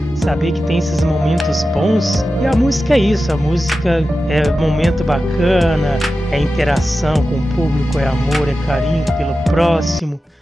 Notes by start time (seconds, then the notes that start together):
Already playing: D2 A#2 D3 G#3 B3 D4 D#4 G#4
0.22 D#2 F3 G3 D4 F4 A#4, kick, closed hi-hat
0.63 D5
0.99 D#5, kick, closed hi-hat
1.21 F5
1.38 D#5, finger snap, closed hi-hat
1.76 G2 F3 G3 D4 D5
2.13 B1, kick, closed hi-hat
2.18 C5
2.38 A#4
2.53 C2 D#3 F3 A#3, kick, closed hi-hat
2.57 D3
3.30 closed hi-hat
3.68 clap, closed hi-hat
4.09 D#3 F3 A#3 D4 D5
4.45 F#1 D#5, kick, closed hi-hat
4.84 G1 F3 G#3 B3 G4 B4, kick, closed hi-hat
5.24 G4
5.43 B4
5.61 kick, closed hi-hat
6.00 clap, closed hi-hat
6.40 B1
6.76 A1, kick, closed hi-hat
7.15 A#1 A#2 D3 G#3 B3 G#4, kick, closed hi-hat
7.92 closed hi-hat
8.31 clap, closed hi-hat
8.73 D#5
9.07 D2 F5, kick, closed hi-hat
9.46 D#2 D#3 F3 G3 D4 F4 D5, kick, closed hi-hat